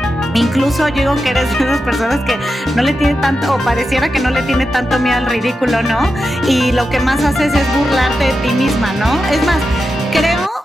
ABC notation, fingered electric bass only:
X:1
M:4/4
L:1/16
Q:1/4=160
K:Cm
V:1 name="Fingered electric bass" clef=bass
E,,3 F,,3 B,,2 z B,,, B,,,2 z G,, C,,2- | C,,3 C,,2 z C,,2 z C,2 z E,,3 C,, | E,,3 G,,3 C,2 z C,, C,,2 z =A,,,2 z | B,,,2 z B,,,2 z B,,,2 z B,,2 z D,,3 B,,, |
D,,3 F,,3 B,,2 z B,,, B,,,2 D,,2 C,,2 | C,,3 C,,2 z B,,,4 C,2 B,,,2 z C, | C,,3 C,,2 z B,,,4 C,2 B,,,2 z2 |]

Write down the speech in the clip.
Incluso yo digo que eres de esas personas que no le tiene tanto, o pareciera que no le tiene tanto miedo al ridículo, ¿no? Y lo que más haces es burlarte de ti misma, ¿no? Es más, creo,